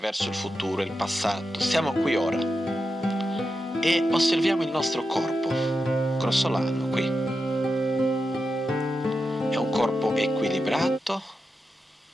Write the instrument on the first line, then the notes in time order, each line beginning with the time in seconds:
steel-string acoustic guitar
0.20 G2
0.55 G3
0.89 B3
1.25 G3
1.61 B3
1.96 E4
2.32 B3
2.67 G3
3.03 G3
3.39 B3
3.75 E4
4.10 B3
4.44 E4
4.79 G4
5.16 E4
5.50 C3
5.86 C3
6.22 G3
6.57 C4
6.93 G3
7.27 C4
7.64 G4
7.99 C4
8.34 G4
8.69 D3
9.04 A3
9.40 C4
9.74 A3
10.10 C4
10.46 F#4
10.81 C4